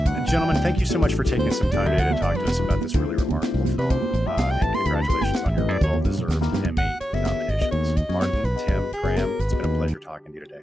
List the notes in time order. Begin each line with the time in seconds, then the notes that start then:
Already playing: D2
0.05 G3 D4 E4 F#4 B4 F#5, kick, hi-hat pedal, ride
0.17 high conga
0.28 B1 G5, hi-hat pedal, ride
0.41 F#3 G3 D4 E4 D5, muted fingered electric bass stroke, low conga
0.52 D2, snare, hi-hat pedal, ride
0.68 snare
0.77 B1, kick, hi-hat pedal, ride, low conga
0.89 G3 D4 E4 F#4 A4, ride, high conga
1.02 A1, kick, hi-hat pedal, ride
1.24 G3 D4 E4 F#4 A4, kick, hi-hat pedal, ride
1.29 snare
1.37 D2 C5, ride, high conga
1.49 B4, muted fingered electric bass stroke, snare, hi-hat pedal, ride
1.62 E1 C5, kick
1.72 G3 D4 E4 F#4 A4 D5, hi-hat pedal, ride, high conga, low conga
1.86 D2 E5, ride
1.98 F#5, kick, hi-hat pedal, ride
2.10 G3 D4 E4 F#4 A4 E5, high conga
2.22 G1 D5, hi-hat pedal, ride
2.34 B4, ride, low conga
2.45 E1, snare, hi-hat pedal, ride
2.59 G3 D4 E4 F#4 B4
2.70 G1, kick, hi-hat pedal, ride
2.81 ride, high conga
2.94 D2 A3 D4 E4 F4 C5, kick, hi-hat pedal, ride
3.18 muted fingered electric bass stroke, kick, snare, hi-hat pedal, ride
3.29 D2, ride, high conga
3.42 A3 D4 E4 F4 C5, muted fingered electric bass stroke, snare, hi-hat pedal, ride
3.54 C2, snare
3.65 hi-hat pedal, ride, high conga, low conga
3.78 C3 B4, snare, ride
3.90 A3 D4 E4 F4 G4 C5, kick, hi-hat pedal, ride
4.03 high conga
4.14 A1, hi-hat pedal, ride
4.26 A3 D4 E4 F4 G4 E5, low conga
4.37 C2 F5, snare, hi-hat pedal, ride
4.51 G5, snare
4.61 A1 A3 C4 E4 G4 B4 A5, kick, hi-hat pedal, ride, low conga
4.74 C6, ride, high conga
4.85 D2 B5, hi-hat pedal, ride
4.95 A5
5.02 B5
5.08 A3 C4 E4 G4 B4 C6, kick, hi-hat pedal, ride
5.21 G1 G5, ride, high conga
5.33 F#5, snare, hi-hat pedal, ride
5.46 A1 E5, kick
5.57 A3 C4 E4 G4 B4 D#5, hi-hat pedal, ride, high conga, low conga
5.69 F#2 D5, ride
5.81 D#2 C#5, kick, hi-hat pedal, high tom
5.93 A#3 D#4 E4 G4 C#5, high tom, high conga
6.05 G2, kick, hi-hat pedal
6.18 mid tom, low conga
6.28 D#2, snare, hi-hat pedal
6.41 A#3 D#4 E4 G4 A#4, snare, high conga
6.52 G2, snare, hi-hat pedal, low conga
6.65 muted fingered electric bass stroke, floor tom, high conga
6.77 G#1 F#5, kick, ride
7.01 C#5, muted fingered electric bass stroke, hi-hat pedal, ride
7.13 F#1 B3 F#4 G#4 A#4 C#5 E5, snare, ride
7.25 snare, ride
7.39 snare
7.48 G#1 D#5, hi-hat pedal, ride
7.61 B3 F#4 G#4 A#4 D#5, kick, ride
7.71 D#2 C#5, ride
7.86 snare
7.97 D#5, kick, hi-hat pedal, ride
8.09 F#2 B3 F#4 G#4 A#4 C#5, snare, ride
8.20 C#5, snare, ride
8.33 muted fingered electric bass stroke, kick, snare
8.44 B1 B4, hi-hat pedal, ride
8.56 B3 F#4 G#4 B4 D#5, ride
8.68 G#1, kick, ride
8.92 G#4, muted fingered electric bass stroke, hi-hat pedal, ride
9.03 F#1 B3 F#4 G#4 A#4 C#5, snare, ride
9.16 A#4, snare, ride
9.39 G#1 B4, hi-hat pedal, ride
9.51 B3 F#4 G#4 B4 D#5, kick
9.64 D#2, ride
9.88 hi-hat pedal, ride